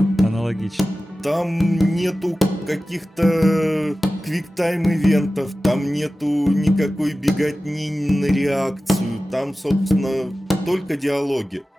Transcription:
0.19 high conga
0.39 high conga
0.60 high conga
0.79 high conga
0.99 high conga
1.20 high conga
1.41 high conga
1.60 high conga
1.81 high conga
2.01 high conga
2.22 high conga
2.41 high conga
2.62 high conga
2.82 high conga
3.02 high conga
3.23 high conga
3.42 high conga
3.63 high conga
3.83 high conga
4.03 high conga
4.24 high conga
4.44 high conga
4.64 high conga
4.84 high conga
5.04 high conga
5.24 high conga
5.45 high conga
5.65 high conga
5.85 high conga
6.06 high conga
6.27 high conga
6.46 high conga
6.67 high conga
6.88 high conga
7.08 high conga
7.28 high conga
7.48 high conga
7.68 high conga
7.89 high conga
8.09 high conga
8.29 high conga
8.49 high conga
8.70 high conga
8.90 high conga
9.10 high conga
9.30 high conga
9.50 high conga
9.71 high conga
9.91 high conga
10.11 high conga
10.31 high conga
10.50 high conga
10.71 high conga

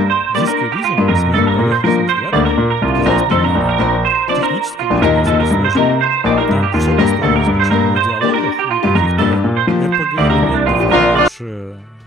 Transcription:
0.10 C5
0.34 G3 A#3 D4 D5
0.47 A#3 D4 A#4
0.72 G4
0.84 F4
0.97 G2 A#3 D4
1.08 F2 A#4
1.34 G2 G3 A#3 A4
1.38 D4
1.47 A#3 A#4
1.59 A#2
1.72 C5
1.84 F3 G3 A#3 D4 A#4
2.09 C5
2.33 D2 G3 A#3 D4 D5
2.45 A#3 D4 A#4
2.57 A#2
2.70 A#4
2.81 C2 F4
2.95 A#3 D4
3.06 A#1 F3 C4 D4 A#4
3.29 F2 F3 C4 D4 A4
3.43 C4 D4 A#4
3.55 A#1
3.69 A#4
3.78 A#1 F3 C4 D4 A#4
4.05 C5
4.28 F3 C4 D4 D5
4.39 C4 D4 A#4
4.79 F4
4.90 A#1 C4 D4
5.02 D#2 F3 A#3 D#4 G4 A#4
5.25 D#2 F3 A#3 D#4 G4 A4
5.40 D#4 G4 A#4
5.51 G2
5.64 C5
5.75 C3 F3 A#3 D#4 G4 A#4
6.01 C5
6.24 A#1 F3 A#3 D#4 G4 D5
6.38 A#3 D#4 G4 A#4
6.49 G2
6.63 G4
6.74 D#2 F4
6.87 A#3 G4
6.98 G2 A#3 D4 G4 A#4
7.21 D2 A#3 D4 G4 A4
7.35 D4 G4 A#4
7.47 G2
7.60 C5
7.70 G2 A#3 D4 A#4
7.76 G4
7.96 C5
8.21 A#3 D4 G4 D5
8.34 G4 A#4
8.38 D4
8.59 G4
8.71 F4
8.83 G2 D4 G4
8.95 F2 A#4
9.18 G2 A#3 D4 G4 A4
9.32 D4 G4, muted clean electric guitar stroke
9.44 A#2
9.57 C5
9.67 F3 A#3 D4 G4, muted clean electric guitar stroke
9.92 C5
10.17 D2 D4 G4 D5
10.30 D4 G4 A#4
10.42 C2
10.54 D4
10.66 A#1 F4
10.80 D4 G4
10.91 A#1 F3 C4 D4 F4 A#4
11.15 F3 C4 D4 F4 D5
11.20 D4

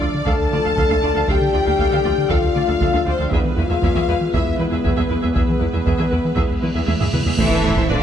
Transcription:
Already playing: F3 D4 A4 D5
0.01 D2 F3 F4 D5
0.14 D3
0.27 D2 D3 A4 F5 A5, taiko
0.40 D2
0.52 D2 D3 A3 F4 D5
0.64 D2 D4 A4 F5
0.77 D2 D3 A4 F5, taiko
0.90 D2 D4 A4 F5
1.03 D2 D4 F4 D5
1.15 D2 F3 A4 F5
1.28 D2 D3 G4 A4 F5 G5, taiko
1.42 D3
1.54 D2 D4 F4 D5
1.66 D2 D4 A4 F5
1.78 D2 D3 A4 F5, taiko
1.92 D2 D3 A3 A4 F5
2.04 D2 F3 F4 D5
2.18 D3
2.30 D2 D3 F4 A4 F5, taiko
2.44 D2
2.55 D2 D3 A3 F4 D5
2.68 D2 D4 A4 F5
2.80 D2 D3 A4 F5, taiko
2.93 D2 D4 A4 F5
3.06 D2 C4 D4 F4 C5 D5
3.19 D2 F3 A4 F5
3.31 E2 E3 G#3 B3 G#4 B4 E5, taiko
3.45 E3
3.56 E2 E4 F4 B4 F5
3.69 E2 E4 G#4 E5
3.82 E2 E3 G#4 E5, taiko
3.94 E2 E3 B3 G#4 E5
4.08 E2 G#3 E4 B4
4.21 E3
4.33 E2 E3 E4 G#4 E5, taiko
4.46 E2
4.58 E2 E3 B3 E4 B4
4.72 E2 E4 G#4 E5
4.84 E2 E3 G#4 E5, taiko
4.97 E2 E4 G#4 E5
5.10 E2 E4 B4
5.22 E2 G#3 G#4 E5
5.35 E2 E3 B3 G#4 B4 E5, taiko, cymbal swell
5.49 E3
5.60 E2 E4 B4
5.73 E2 E4 G#4 E5
5.86 E2 E3 G#4 E5, taiko
5.98 E2 E3 B3 G#4 E5
6.11 E2 G#3 E4 B4
6.25 E3
6.36 E2 E3 G#4 E5, taiko
6.50 E2
6.62 E2 E3 B3 E4 B4
6.74 E2 E4 G#4 E5
6.87 E2 E3 G#4 E5, taiko high
7.00 E2 E4 G#4 E5, taiko low-mid
7.13 E2 E4 B4, taiko mid
7.26 E2 G#3 G#4 E5, taiko low
7.38 A1 A2 E3 A3 E4 A4 C5 E5, taiko, impact
7.51 A1 A3 D4 E4 B4
7.63 A1 A2 E4 A4 C5, taiko low-mid
7.76 A1 A2 A3 E4 C5, taiko
7.89 A1 A2 D3 C4 D4 F4 B4 D5

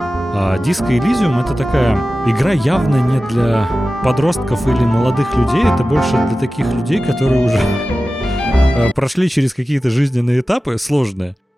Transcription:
0.00 F4
0.13 F2 C#3 F3 G#3 F4
0.45 F2 C#3 F3 G#3 F4
0.49 C#4
0.65 D#4
0.77 A#1 A#2 D3 F3 A#3 F4
0.82 F4
0.99 G4
1.10 F1 F2 D3 F3 A#3 F4
1.31 F4
1.44 A#1 A#2 D3 F3 A#3 E4 F4
1.61 A1 F4
1.68 A#1 B1
1.72 B1 C2 C3
1.76 C2 F3 A3 F4
1.94 G4
2.08 C2 C3 E3 G3 C4 G4
2.41 G1 G2 E3 G3 C4 G4
2.58 E4
2.73 G#1 G#2 D#3 G#3 C4 F4 G#4
2.91 G4
3.05 D#1 D#2 D#3 G#3 C4 G4 G#4
3.21 G#4
3.36 G#1 G#2 D#3 G#3 C4 G4 G#4
3.53 A4
3.70 G1 G2 D3 G3 B3 G4
3.85 G4
4.02 D2 D3 G3 B3 G4
4.18 G4
4.34 G1 G2 D3 G3 B3 G4
4.50 D4
4.55 A1
4.59 A#1 B1
4.63 B1 C2 C3
4.67 G3 A#3 E4
4.90 A4
4.99 G1 G2 C3 G3 A#3 E4
5.14 G4
5.32 C2 C3 G3 A#3 E4
5.47 F4
5.63 F2 C3 F3 A3 C4 F4 A4
5.95 F2 C3 F3 A3 C4 F4 A4
6.12 F2 C3 F3 A3 C4 F4 A4
6.60 A#1 A#2 C3 F3 A#3 F4
6.93 F1 F2 C3 F3 A#3 F4 F5
7.25 A#1 A#2 C3 F3 A#3 F4 D#5
7.58 G1 G2 D3 G3 A#3 F4 D5
7.88 D2 D3 G3 A#3 F4 A#4
8.07 D5
8.21 G1 G2 D3 G3 A#3 F4 F5
8.39 A1 G5
8.44 A#1 B1
8.52 C2 C3 E3 G3 C4 G4 E5
8.79 E5
8.84 G1 G2 E3 G3 C4 G4

